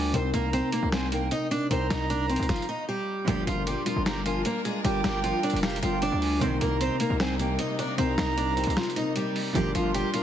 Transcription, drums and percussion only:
0.14 closed hi-hat medium
0.34 closed hi-hat medium
0.53 closed hi-hat medium
0.72 closed hi-hat medium
0.92 finger snap medium
0.92 snare loud
0.92 closed hi-hat medium
1.12 closed hi-hat medium
1.31 closed hi-hat medium
1.51 closed hi-hat medium
1.71 closed hi-hat medium
1.90 finger snap medium
1.90 snare loud
1.90 closed hi-hat medium
2.10 closed hi-hat medium
2.30 closed hi-hat medium
2.36 closed hi-hat medium
2.43 closed hi-hat medium
2.49 kick loud
2.49 snare medium
2.49 closed hi-hat medium
2.56 closed hi-hat medium
2.62 closed hi-hat medium
3.28 closed hi-hat medium
3.47 closed hi-hat medium
3.67 closed hi-hat medium
3.86 closed hi-hat medium
4.06 finger snap medium
4.06 snare loud
4.06 closed hi-hat medium
4.26 closed hi-hat medium
4.45 closed hi-hat medium
4.65 closed hi-hat medium
4.85 closed hi-hat medium
5.04 finger snap medium
5.04 snare loud
5.04 closed hi-hat medium
5.24 closed hi-hat medium
5.43 closed hi-hat medium
5.50 closed hi-hat medium
5.56 closed hi-hat medium
5.63 finger snap medium
5.63 snare loud
5.63 closed hi-hat medium
5.70 closed hi-hat medium
5.76 closed hi-hat medium
5.83 closed hi-hat medium
6.02 closed hi-hat medium
6.22 open hi-hat medium
6.41 closed hi-hat medium
6.61 closed hi-hat medium
6.81 closed hi-hat medium
7.00 closed hi-hat medium
7.20 finger snap medium
7.20 snare loud
7.20 closed hi-hat medium
7.39 closed hi-hat medium
7.59 closed hi-hat medium
7.79 closed hi-hat medium
7.98 closed hi-hat medium
8.18 finger snap medium
8.18 snare loud
8.18 closed hi-hat medium
8.38 closed hi-hat medium
8.57 closed hi-hat medium
8.64 closed hi-hat medium
8.70 closed hi-hat medium
8.77 finger snap medium
8.77 snare loud
8.77 closed hi-hat medium
8.83 closed hi-hat medium
8.90 closed hi-hat medium
8.96 closed hi-hat medium
9.16 closed hi-hat medium
9.36 open hi-hat medium
9.55 closed hi-hat medium
9.75 closed hi-hat medium
9.94 closed hi-hat medium
10.14 closed hi-hat medium

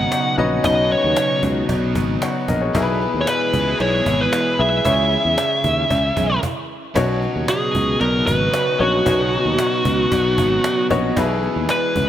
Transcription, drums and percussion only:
0.12 cajon slap loud
0.12 cowbell medium
0.38 cajon slap soft
0.64 cajon bass loud
0.64 cowbell medium
0.91 cajon slap soft
1.17 cajon slap loud
1.17 cowbell medium
1.43 cajon bass medium
1.69 cajon bass loud
1.69 cajon slap medium
1.69 cowbell medium
1.95 cajon bass loud
2.22 cajon slap loud
2.22 cowbell medium
2.48 cajon bass medium
2.75 cajon bass loud
2.75 cowbell medium
3.01 cajon slap soft
3.27 cajon slap loud
3.27 cowbell medium
3.54 cajon bass medium
3.80 cajon slap medium
3.80 cowbell medium
4.06 cajon bass loud
4.33 cajon slap loud
4.33 cowbell medium
4.59 cajon slap soft
4.85 cajon bass loud
4.85 cowbell medium
5.12 cajon slap soft
5.38 cajon slap loud
5.38 cowbell medium
5.64 cajon bass medium
5.90 cajon bass loud
5.90 cajon slap medium
5.90 cowbell medium
6.17 cajon bass loud
6.43 cajon bass loud
6.43 cajon slap medium
6.96 cajon bass loud
6.96 cowbell medium
7.22 cajon slap soft
7.48 cajon slap loud
7.48 cowbell medium
7.75 cajon bass medium
8.01 cajon slap medium
8.01 cowbell medium
8.27 cajon bass loud
8.54 cajon slap loud
8.54 cowbell medium
8.80 cajon slap soft
9.06 cajon bass loud
9.06 cowbell medium
9.32 cajon slap soft
9.59 cajon slap loud
9.59 cowbell medium
9.85 cajon bass medium
10.11 cajon bass loud
10.11 cajon slap medium
10.11 cowbell medium
10.38 cajon bass loud
10.64 cajon slap loud
10.64 cowbell medium
10.91 cajon bass medium
11.17 cajon bass loud
11.17 cowbell medium
11.43 cajon slap soft
11.69 cajon slap loud
11.69 cowbell medium
11.96 cajon bass medium

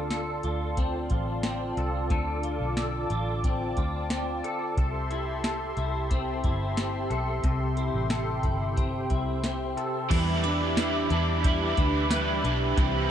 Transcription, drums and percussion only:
0.11 snare medium
0.11 closed hi-hat medium
0.43 closed hi-hat soft
0.77 kick medium
0.77 closed hi-hat medium
1.10 kick medium
1.10 closed hi-hat soft
1.43 snare loud
1.43 closed hi-hat medium
1.77 closed hi-hat soft
2.10 kick medium
2.10 closed hi-hat medium
2.43 closed hi-hat soft
2.77 snare medium
2.77 closed hi-hat medium
3.10 closed hi-hat soft
3.44 kick medium
3.44 closed hi-hat medium
3.77 kick medium
3.77 closed hi-hat soft
4.10 snare loud
4.10 closed hi-hat medium
4.44 closed hi-hat soft
4.77 kick loud
4.77 closed hi-hat medium
5.11 closed hi-hat soft
5.44 snare medium
5.44 closed hi-hat medium
5.77 closed hi-hat soft
6.11 kick medium
6.11 closed hi-hat medium
6.44 kick medium
6.44 closed hi-hat soft
6.77 snare loud
6.77 closed hi-hat medium
7.11 closed hi-hat soft
7.44 kick loud
7.44 closed hi-hat medium
7.77 closed hi-hat soft
8.10 snare medium
8.10 closed hi-hat medium
8.43 kick medium
8.43 closed hi-hat soft
8.77 kick medium
8.77 closed hi-hat medium
9.10 kick medium
9.10 closed hi-hat soft
9.44 snare loud
9.44 closed hi-hat medium
9.78 closed hi-hat soft
10.11 kick loud
10.11 closed hi-hat medium
10.11 crash medium
10.44 closed hi-hat medium
10.77 snare loud
10.77 closed hi-hat medium
10.77 tambourine medium
11.10 closed hi-hat soft
11.44 kick medium
11.44 closed hi-hat medium
11.77 kick medium
11.77 closed hi-hat medium
12.11 snare loud
12.11 closed hi-hat medium
12.11 tambourine medium
12.45 closed hi-hat medium
12.78 kick loud
12.78 closed hi-hat medium

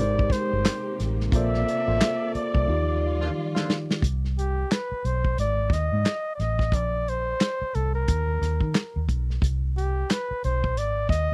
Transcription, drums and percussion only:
0.19 kick loud
0.30 kick loud
0.30 snare soft
0.30 closed hi-hat medium
0.65 snare loud
0.65 clap medium
0.65 closed hi-hat medium
1.00 snare soft
1.00 closed hi-hat medium
1.20 snare soft
1.32 kick loud
1.32 closed hi-hat medium
1.54 snare soft
1.68 closed hi-hat medium
2.01 snare loud
2.01 clap medium
2.01 closed hi-hat medium
2.35 closed hi-hat medium
2.55 kick medium
3.56 snare medium
3.70 snare loud
3.91 snare medium
4.02 kick loud
4.02 closed hi-hat medium
4.25 snare soft
4.39 closed hi-hat medium
4.71 snare loud
4.71 clap medium
4.71 closed hi-hat medium
5.05 closed hi-hat medium
5.25 kick medium
5.38 closed hi-hat medium
5.70 kick medium
5.70 snare soft
5.70 closed hi-hat medium
6.06 snare loud
6.06 clap medium
6.06 closed hi-hat medium
6.40 snare soft
6.40 closed hi-hat medium
6.59 kick medium
6.59 snare soft
6.72 kick loud
6.72 closed hi-hat medium
7.08 closed hi-hat medium
7.41 snare loud
7.41 clap medium
7.41 closed hi-hat medium
7.75 closed hi-hat medium
8.08 kick medium
8.08 closed hi-hat medium
8.42 snare soft
8.42 closed hi-hat medium
8.60 kick medium
8.75 snare loud
8.75 clap medium
8.75 closed hi-hat medium
9.09 kick medium
9.09 closed hi-hat medium
9.30 snare soft
9.42 kick loud
9.42 closed hi-hat medium
9.78 closed hi-hat medium
10.10 snare medium
10.10 clap medium
10.10 closed hi-hat medium
10.44 closed hi-hat medium
10.64 kick medium
10.77 closed hi-hat medium
11.09 kick medium
11.09 snare soft
11.09 closed hi-hat medium

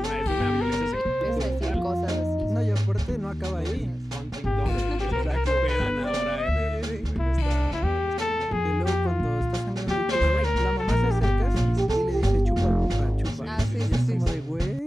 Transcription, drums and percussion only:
0.04 snare soft
0.04 hi-hat pedal medium
0.25 kick medium
0.25 ride medium
0.39 brush sweep soft
0.72 snare soft
0.72 hi-hat pedal soft
1.07 brush sweep soft
1.40 snare medium
1.40 hi-hat pedal soft
1.62 snare soft
1.73 brush sweep soft
2.08 snare soft
2.08 hi-hat pedal soft
2.42 brush sweep soft
2.75 snare medium
2.75 hi-hat pedal soft
2.98 snare soft
3.10 brush sweep soft
3.44 snare soft
3.44 hi-hat pedal soft
3.65 snare soft
3.78 brush sweep soft
4.11 snare medium
4.11 hi-hat pedal medium
4.32 snare soft
4.45 brush sweep soft
4.66 kick medium
4.66 ride medium
4.78 hi-hat pedal medium
4.99 snare soft
5.12 brush sweep soft
5.45 snare soft
5.45 hi-hat pedal soft
5.68 snare soft
5.80 brush sweep soft
6.13 snare soft
6.13 hi-hat pedal medium
6.48 brush sweep soft
6.83 snare medium
6.83 hi-hat pedal soft
7.05 snare soft
7.17 brush sweep soft
7.38 kick medium
7.38 ride medium
7.50 hi-hat pedal soft
7.72 snare soft
7.84 brush sweep soft
8.18 snare medium
8.18 hi-hat pedal medium
8.40 snare soft
8.52 brush sweep soft
8.87 snare soft
8.87 hi-hat pedal soft
9.20 brush sweep soft
9.41 kick medium
9.54 snare medium
9.54 hi-hat pedal medium
9.76 snare soft
9.88 brush sweep soft
9.88 snare soft
10.09 snare medium
10.09 ride medium
10.21 hi-hat pedal soft
10.43 snare soft
10.56 brush sweep soft
10.56 snare soft
10.88 snare medium
10.88 hi-hat pedal medium
11.23 brush sweep soft
11.23 snare soft
11.56 snare medium
11.56 hi-hat pedal soft
11.77 snare soft
11.89 brush sweep medium
11.89 snare soft
12.23 snare medium
12.23 hi-hat pedal medium
12.56 brush sweep soft
12.56 snare soft
12.90 snare medium
12.90 hi-hat pedal medium
13.25 brush sweep soft
13.25 snare soft
13.59 snare medium
13.59 hi-hat pedal medium
13.79 snare soft
13.92 brush sweep soft
13.92 snare soft
14.26 snare medium
14.26 hi-hat pedal soft
14.60 brush sweep soft
14.60 snare soft

